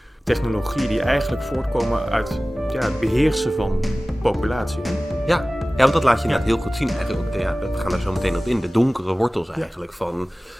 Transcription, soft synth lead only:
0.28 0.55 A#4 loud
0.53 1.03 D5 loud
1.04 1.31 D5 loud
1.29 1.69 E5 loud
1.68 2.07 D5 loud
2.06 2.56 C5 loud
2.57 2.83 D5 medium
2.82 3.07 C5 medium
3.07 4.05 A4 medium
4.35 4.43 A4 medium
4.53 4.62 E5 medium
4.60 5.10 D5 loud
5.11 5.34 D5 medium
5.36 5.72 E5 loud
5.75 6.10 D5 loud
6.13 6.60 F5 loud
6.64 6.90 F5 loud
6.89 7.14 D5 loud
7.14 8.12 D5 loud
8.16 8.39 D5 medium

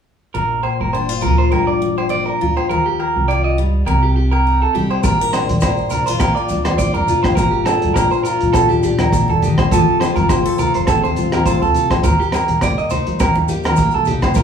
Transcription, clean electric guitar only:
0.34 0.63 A#4 medium
0.63 0.79 C5 medium
0.81 0.93 A#4 medium
0.93 1.21 C5 medium
1.22 1.38 A#4 medium
1.38 1.51 C5 medium
1.52 1.67 A#4 medium
1.67 1.96 D5 medium
1.98 2.10 C5 medium
2.10 2.25 D5 medium
2.26 2.54 A#4 medium
2.57 2.69 C5 medium
2.69 2.85 A#4 medium
2.86 2.98 G4 medium
2.99 3.27 A#4 medium
3.28 3.43 D5 medium
3.44 3.57 D#5 medium
3.87 4.02 A#4 medium
4.03 4.15 G4 medium
4.16 4.31 G4 medium
4.31 4.60 A#4 medium
4.62 4.74 A4 medium
4.75 4.90 G4 medium
4.90 5.03 C5 medium
5.04 5.32 A#4 medium
5.33 5.48 C5 medium
5.62 5.90 C5 medium
5.91 6.06 A#4 medium
6.06 6.19 C5 medium
6.20 6.35 A#4 medium
6.35 6.64 D5 medium
6.65 6.78 C5 medium
6.78 6.94 D5 medium
6.94 7.22 A#4 medium
7.23 7.35 C5 medium
7.35 7.52 A#4 medium
7.51 7.65 G4 medium
7.65 7.94 A4 medium
7.94 8.10 A#4 medium
8.11 8.23 C5 medium
8.23 8.52 A#4 medium
8.53 8.69 A4 medium
8.69 8.82 G4 medium
8.83 8.99 G4 medium
8.99 9.27 A#4 medium
9.30 9.42 A4 medium
9.43 9.57 G4 medium
9.59 9.71 C5 medium
9.72 9.99 A4 medium
10.00 10.15 C5 medium
10.16 10.28 A#4 medium
10.29 10.57 C5 medium
10.59 10.74 A#4 medium
10.75 10.87 C5 medium
10.87 11.02 A4 medium
11.04 11.31 C5 medium
11.33 11.45 A#4 medium
11.46 11.61 C5 medium
11.62 11.89 A4 medium
11.91 12.03 C5 medium
12.04 12.19 A#4 medium
12.20 12.32 G4 medium
12.32 12.60 A#4 medium
12.62 12.77 D5 medium
12.78 12.90 D#5 medium
12.91 13.18 C5 medium
13.20 13.35 A#4 medium
13.36 muted clean electric guitar stroke medium
13.49 13.64 G4 medium
13.65 13.93 A#4 medium
13.94 14.07 A4 medium
14.07 14.22 G4 medium
14.23 14.35 C5 medium
14.36 14.43 A#4 medium

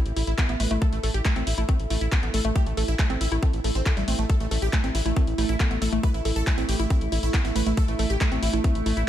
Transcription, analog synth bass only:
0.06 0.12 A1 medium
0.16 0.23 A1 loud
0.27 0.34 A1 medium
0.49 0.56 A1 medium
0.60 0.67 A1 loud
0.71 0.77 A1 medium
0.93 0.99 A1 medium
1.03 1.10 A1 loud
1.14 1.21 A1 medium
1.36 1.43 A1 medium
1.47 1.54 A1 loud
1.58 1.64 A1 medium
1.80 1.86 A1 medium
1.90 1.97 A1 loud
2.01 2.08 A1 medium
2.23 2.30 A1 medium
2.34 2.40 A1 loud
2.45 2.51 A1 medium
2.67 2.73 A1 medium
2.77 2.84 A1 loud
2.88 2.95 A1 medium
3.10 3.17 A1 medium
3.21 3.27 A1 loud
3.32 3.38 A1 medium
3.53 3.60 A1 medium
3.64 3.71 A1 loud
3.75 3.82 A1 medium
3.97 4.04 A1 medium
4.08 4.14 A1 loud
4.19 4.25 A1 medium
4.40 4.47 A1 medium
4.51 4.58 A1 loud
4.62 4.69 A1 medium
4.84 4.90 A1 medium
4.95 5.01 A1 loud
5.06 5.12 A1 medium
5.27 5.34 A1 medium
5.38 5.45 A1 loud
5.49 5.56 A1 medium
5.71 5.77 A1 medium
5.82 5.88 A1 loud
5.93 5.99 A1 medium
6.14 6.21 A1 medium
6.25 6.32 A1 loud
6.36 6.43 A1 medium
6.58 6.64 A1 medium
6.69 6.75 A1 loud
6.80 6.86 A1 medium
7.01 7.08 A1 medium
7.12 7.19 A1 loud
7.23 7.30 A1 medium
7.45 7.51 A1 medium
7.56 7.62 A1 loud
7.66 7.73 A1 medium
7.88 7.95 A1 medium
7.99 8.06 A1 loud
8.10 8.17 A1 loud
8.32 8.38 A1 medium
8.43 8.49 A1 loud
8.53 8.60 A1 medium
8.75 8.82 A1 medium
8.86 8.93 A1 loud
8.97 9.04 A1 medium

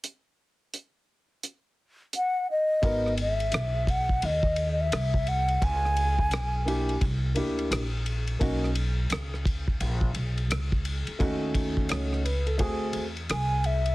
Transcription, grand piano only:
2.82 3.09 B3 medium
2.82 3.10 D#4 medium
2.82 3.10 F#4 medium
2.82 3.11 A#4 medium
6.65 6.93 A#3 medium
6.65 6.93 D4 medium
6.65 6.94 E4 medium
6.65 6.94 G4 medium
7.35 7.79 A#3 medium
7.35 7.80 D4 medium
7.35 7.80 E4 medium
7.35 7.80 G4 medium
8.39 8.67 A#3 medium
8.39 8.68 C#4 medium
8.39 8.68 D#4 medium
8.39 8.68 F#4 medium
11.19 12.19 A3 medium
11.19 12.19 C#4 medium
11.19 12.20 D#4 medium
11.19 12.20 F#4 medium
11.90 12.23 C#5 medium
12.25 12.45 B4 medium
12.46 12.80 A4 medium
12.58 13.02 A3 medium
12.58 13.03 C4 medium
12.58 13.03 F#4 medium
12.58 13.03 G#4 medium

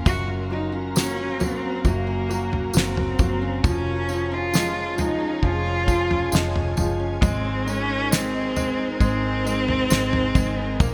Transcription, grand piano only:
0.06 0.49 F#3 medium
0.51 0.95 F#3 soft
0.96 1.39 F#3 medium
1.40 1.83 F#3 medium
1.85 2.28 F#3 medium
2.30 2.72 F#3 soft
2.74 3.18 F#3 medium
3.19 3.63 F#3 medium
3.63 4.08 F3 medium
4.09 4.52 F3 medium
4.53 4.96 F3 medium
4.98 5.41 F3 medium
5.43 5.85 F3 medium
5.87 6.31 F3 medium
6.32 6.76 F3 medium
6.77 7.21 F3 medium
7.21 7.65 G#3 medium
7.66 8.10 G#3 soft
8.11 8.55 G#3 medium
8.56 8.99 G#3 medium
9.01 9.44 G#3 medium
9.46 9.89 G#3 medium
9.90 10.33 G#3 medium
10.35 10.79 G#3 medium
10.80 10.93 A#3 medium

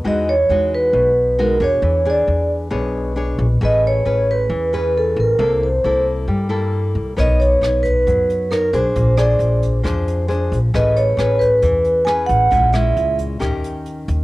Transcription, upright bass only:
0.05 0.46 E2 medium
0.49 0.91 E2 medium
0.93 1.56 B1 medium
1.60 1.81 E2 medium
1.82 2.24 E2 medium
2.27 2.69 E2 medium
2.71 3.34 B1 medium
3.39 3.59 A#1 medium
3.61 4.02 A1 medium
4.05 4.47 A1 medium
4.50 5.13 E2 medium
5.16 5.37 A1 medium
5.39 5.80 C2 medium
5.84 6.25 C2 medium
6.28 6.91 G2 medium
6.95 7.16 C2 medium
7.18 7.59 B1 medium
7.61 8.03 B1 medium
8.07 8.69 F#2 medium
8.73 8.94 B1 medium
8.96 9.37 A#1 medium
9.39 9.81 A#1 medium
9.85 10.47 F2 medium
10.52 10.72 A#1 medium
10.74 11.15 A1 medium
11.17 11.59 A1 medium
11.62 12.25 E2 medium
12.29 12.50 A1 medium
12.52 12.93 A#1 medium
12.97 13.38 C#2 medium
13.41 14.04 D#2 medium
14.08 14.23 D#2 medium

